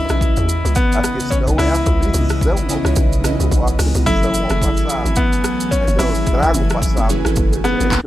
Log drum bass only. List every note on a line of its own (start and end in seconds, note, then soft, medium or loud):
0.10 0.35 B1 medium
0.37 0.63 E2 medium
0.65 0.75 C#2 loud
1.47 1.58 B1 medium
1.59 1.84 C#2 medium
1.86 2.12 C#2 loud
2.14 2.59 C#2 loud
2.57 2.83 B1 medium
2.85 2.96 C#2 medium
2.96 3.37 B1 loud
3.40 3.51 C#2 medium
3.52 3.77 B1 loud
3.79 3.94 C#2 loud
3.95 4.06 C#2 loud
4.07 4.47 F#1 loud
4.50 4.79 F#1 loud
4.77 5.03 A1 loud
5.05 5.16 G#1 loud
5.88 5.98 F#1 loud
5.99 6.28 G#1 loud
6.27 6.52 F#1 loud
6.54 6.94 F#1 loud
6.98 7.23 F#1 loud
7.25 7.36 G#1 medium
7.37 7.77 F#1 loud
7.80 7.91 G#1 medium
7.92 8.02 F#1 loud